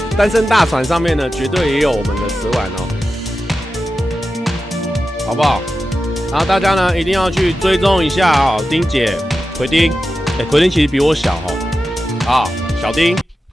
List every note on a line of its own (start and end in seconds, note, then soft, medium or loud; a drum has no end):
0.00 1.06 A3 medium
0.00 10.72 D4 medium
0.00 1.06 F4 medium
0.11 0.21 F1 loud
0.11 0.80 A4 loud
0.11 kick loud
0.11 closed hi-hat loud
0.11 cabasa soft
0.23 0.33 F1 medium
0.23 snare soft
0.23 closed hi-hat soft
0.23 cabasa soft
0.36 0.45 F1 loud
0.36 open hi-hat loud
0.36 cabasa medium
0.48 0.57 F2 medium
0.48 closed hi-hat soft
0.48 cabasa soft
0.60 0.69 C2 loud
0.60 kick loud
0.60 snare loud
0.60 clap medium
0.60 closed hi-hat medium
0.60 cabasa soft
0.72 closed hi-hat soft
0.72 cabasa soft
0.84 0.93 C2 medium
0.84 open hi-hat loud
0.84 cabasa medium
0.96 1.05 C2 medium
0.96 closed hi-hat soft
0.96 cabasa soft
1.08 1.17 G1 medium
1.08 6.85 A#3 medium
1.08 3.00 G4 medium
1.08 1.53 G4 medium
1.08 kick loud
1.08 closed hi-hat loud
1.08 cabasa soft
1.20 closed hi-hat soft
1.20 cabasa soft
1.32 1.42 G1 medium
1.32 open hi-hat loud
1.32 cabasa medium
1.45 1.54 G2 medium
1.45 closed hi-hat soft
1.45 cabasa soft
1.57 1.66 D1 loud
1.57 2.02 A#4 loud
1.57 kick loud
1.57 snare loud
1.57 clap loud
1.57 closed hi-hat loud
1.57 cabasa soft
1.69 open hi-hat medium
1.69 cabasa soft
1.81 1.90 D1 medium
1.81 open hi-hat loud
1.81 cabasa medium
1.93 2.02 D1 medium
1.93 closed hi-hat soft
1.93 cabasa soft
2.05 2.14 G1 loud
2.05 2.41 C5 loud
2.05 kick loud
2.05 closed hi-hat loud
2.05 cabasa soft
2.17 2.26 G1 medium
2.17 snare soft
2.17 closed hi-hat soft
2.17 cabasa soft
2.29 2.38 G1 loud
2.29 open hi-hat loud
2.29 cabasa medium
2.41 2.50 G1 medium
2.41 2.54 A#4 loud
2.41 closed hi-hat soft
2.41 cabasa soft
2.53 2.63 G1 loud
2.53 2.90 A#4 loud
2.53 kick loud
2.53 snare loud
2.53 clap loud
2.53 closed hi-hat medium
2.53 cabasa soft
2.66 closed hi-hat soft
2.66 cabasa soft
2.78 2.87 G1 medium
2.78 open hi-hat loud
2.78 high tom medium
2.78 cabasa medium
2.89 2.99 G1 medium
2.89 closed hi-hat soft
2.89 mid tom medium
2.89 cabasa soft
3.02 3.11 A#1 loud
3.02 8.79 F4 medium
3.02 kick loud
3.02 closed hi-hat medium
3.02 crash medium
3.02 cabasa soft
3.14 closed hi-hat soft
3.14 cabasa soft
3.26 3.35 A#1 medium
3.26 open hi-hat loud
3.26 cabasa medium
3.38 3.47 A#1 medium
3.38 closed hi-hat soft
3.38 cabasa soft
3.50 3.59 A#1 loud
3.50 kick loud
3.50 snare loud
3.50 clap loud
3.50 closed hi-hat medium
3.50 cabasa soft
3.62 closed hi-hat soft
3.62 cabasa soft
3.74 3.84 A#1 medium
3.74 4.00 A4 loud
3.74 open hi-hat loud
3.74 cabasa medium
3.86 3.96 A#1 medium
3.86 closed hi-hat soft
3.86 cabasa soft
3.98 4.08 A#1 loud
3.98 4.47 A#4 loud
3.98 kick loud
3.98 closed hi-hat medium
3.98 cabasa soft
4.11 4.20 A#1 medium
4.11 snare soft
4.11 closed hi-hat soft
4.11 cabasa soft
4.23 4.32 A#1 loud
4.23 open hi-hat loud
4.23 cabasa medium
4.35 4.44 A#2 medium
4.35 closed hi-hat soft
4.35 cabasa soft
4.47 4.56 F2 loud
4.47 kick loud
4.47 snare loud
4.47 clap loud
4.47 closed hi-hat loud
4.47 cabasa soft
4.59 closed hi-hat soft
4.59 cabasa soft
4.71 4.80 F2 loud
4.71 5.45 D5 loud
4.71 open hi-hat loud
4.71 cabasa medium
4.83 4.92 F2 medium
4.83 closed hi-hat soft
4.83 cabasa soft
4.95 5.04 A#1 loud
4.95 kick loud
4.95 closed hi-hat medium
4.95 cabasa soft
5.07 closed hi-hat soft
5.07 cabasa soft
5.19 5.29 A#1 medium
5.19 open hi-hat loud
5.19 cabasa medium
5.32 5.41 A#2 medium
5.32 closed hi-hat soft
5.32 cabasa soft
5.44 5.53 F1 loud
5.44 5.94 C5 loud
5.44 kick loud
5.44 snare loud
5.44 clap loud
5.44 closed hi-hat loud
5.44 cabasa soft
5.56 closed hi-hat soft
5.56 cabasa soft
5.68 5.77 F1 medium
5.68 open hi-hat loud
5.68 cabasa medium
5.80 5.89 F1 medium
5.80 closed hi-hat soft
5.80 cabasa soft
5.92 6.01 A#1 loud
5.92 6.65 A#4 medium
5.92 kick loud
5.92 closed hi-hat loud
5.92 cabasa soft
6.04 6.13 A#1 medium
6.04 closed hi-hat soft
6.04 cabasa soft
6.16 6.25 A#1 medium
6.16 open hi-hat loud
6.16 cabasa medium
6.28 6.37 A#1 medium
6.28 closed hi-hat soft
6.28 cabasa soft
6.40 6.50 A#1 loud
6.40 kick loud
6.40 snare loud
6.40 clap loud
6.40 closed hi-hat medium
6.40 cabasa soft
6.53 closed hi-hat soft
6.53 cabasa soft
6.64 6.74 A#1 medium
6.64 open hi-hat loud
6.64 cabasa medium
6.76 6.86 A#1 medium
6.76 closed hi-hat soft
6.76 cabasa soft
6.89 6.98 F1 loud
6.89 8.80 A3 medium
6.89 kick loud
6.89 closed hi-hat medium
6.89 cabasa soft
7.01 closed hi-hat soft
7.01 cabasa soft
7.13 7.22 F1 medium
7.13 open hi-hat loud
7.13 cabasa medium
7.25 7.34 F1 medium
7.25 closed hi-hat soft
7.25 cabasa soft
7.37 7.46 F1 loud
7.37 kick loud
7.37 snare loud
7.37 clap loud
7.37 closed hi-hat medium
7.37 cabasa soft
7.49 closed hi-hat soft
7.49 cabasa soft
7.61 7.71 F1 medium
7.61 8.30 A4 loud
7.61 open hi-hat loud
7.61 cabasa medium
7.73 7.83 F1 medium
7.73 closed hi-hat soft
7.73 cabasa soft
7.86 7.95 F1 loud
7.86 kick loud
7.86 closed hi-hat medium
7.86 cabasa soft
7.98 8.07 F1 medium
7.98 snare soft
7.98 closed hi-hat soft
7.98 cabasa soft
8.10 8.19 F1 loud
8.10 open hi-hat loud
8.10 cabasa medium
8.22 8.31 F2 medium
8.22 closed hi-hat soft
8.22 cabasa soft
8.34 8.43 C2 loud
8.34 kick loud
8.34 snare loud
8.34 clap loud
8.34 closed hi-hat medium
8.34 cabasa soft
8.46 closed hi-hat soft
8.46 cabasa soft
8.58 8.67 C2 medium
8.58 8.84 A#4 loud
8.58 open hi-hat loud
8.58 cabasa medium
8.70 8.80 C2 medium
8.70 closed hi-hat soft
8.70 cabasa soft
8.82 8.92 G1 loud
8.82 10.74 A#3 medium
8.82 10.74 G4 medium
8.82 9.55 D5 loud
8.82 kick loud
8.82 closed hi-hat medium
8.82 cabasa soft
8.95 closed hi-hat soft
8.95 cabasa soft
9.07 9.16 G1 medium
9.07 open hi-hat loud
9.07 cabasa medium
9.19 9.28 G2 medium
9.19 closed hi-hat soft
9.19 cabasa soft
9.31 9.40 D1 loud
9.31 kick loud
9.31 snare loud
9.31 clap loud
9.31 closed hi-hat medium
9.31 cabasa soft
9.43 closed hi-hat soft
9.43 cabasa soft
9.55 9.64 D1 medium
9.55 open hi-hat loud
9.55 cabasa medium
9.67 9.76 D1 medium
9.67 closed hi-hat soft
9.67 cabasa soft
9.79 9.88 G1 loud
9.79 10.05 C5 loud
9.79 kick loud
9.79 closed hi-hat medium
9.79 cabasa soft
9.91 10.00 G1 medium
9.91 closed hi-hat soft
9.91 cabasa soft
10.03 10.12 G1 loud
10.03 10.52 A#4 loud
10.03 open hi-hat loud
10.03 cabasa medium
10.15 10.25 G1 medium
10.15 closed hi-hat soft
10.15 cabasa soft
10.27 10.37 A#1 loud
10.27 kick loud
10.27 snare loud
10.27 clap loud
10.27 closed hi-hat medium
10.27 cabasa soft
10.40 closed hi-hat soft
10.40 cabasa soft
10.52 10.61 A#1 loud
10.52 open hi-hat loud
10.52 cabasa medium
10.64 10.73 A#1 medium
10.64 closed hi-hat soft
10.64 cabasa soft
10.76 10.85 A#1 loud
10.76 13.21 A#3 medium
10.76 13.21 D4 medium
10.76 13.21 F4 medium
10.76 kick loud
10.76 closed hi-hat medium
10.76 cabasa soft
10.88 closed hi-hat soft
10.88 cabasa soft
11.00 11.09 A#1 medium
11.00 open hi-hat loud
11.00 cabasa medium
11.12 11.21 A#1 medium
11.12 closed hi-hat soft
11.12 cabasa soft
11.24 11.33 A#1 loud
11.24 kick loud
11.24 snare loud
11.24 clap loud
11.24 closed hi-hat medium
11.24 cabasa soft
11.36 closed hi-hat soft
11.36 cabasa soft
11.48 11.58 A#1 loud
11.48 11.71 A4 loud
11.48 open hi-hat loud
11.48 cabasa medium
11.61 11.70 A#1 medium
11.61 closed hi-hat soft
11.61 cabasa soft
11.73 11.82 A#1 loud
11.73 12.07 A#4 loud
11.73 kick loud
11.73 closed hi-hat medium
11.73 cabasa soft
11.85 11.94 A#1 medium
11.85 snare soft
11.85 closed hi-hat soft
11.85 cabasa soft
11.97 12.06 A#1 loud
11.97 open hi-hat loud
11.97 cabasa medium
12.07 12.18 A#2 medium
12.07 12.18 A4 loud
12.07 closed hi-hat soft
12.07 cabasa soft
12.21 12.30 F2 loud
12.21 kick loud
12.21 snare loud
12.21 clap loud
12.21 closed hi-hat medium
12.21 cabasa soft
12.33 closed hi-hat soft
12.33 cabasa soft
12.45 12.54 F2 loud
12.45 13.20 D5 loud
12.45 open hi-hat loud
12.45 cabasa medium
12.57 12.67 F2 medium
12.57 closed hi-hat soft
12.57 cabasa soft
12.69 12.79 A#1 loud
12.69 kick loud
12.69 closed hi-hat medium
12.69 cabasa soft
12.82 closed hi-hat soft
12.82 cabasa soft
12.94 13.03 A#1 medium
12.94 open hi-hat loud
12.94 cabasa medium
13.06 13.15 A#2 medium
13.06 closed hi-hat soft
13.06 cabasa soft
13.18 13.21 F1 loud
13.18 kick loud
13.18 snare loud
13.18 clap loud
13.18 closed hi-hat loud
13.18 cabasa soft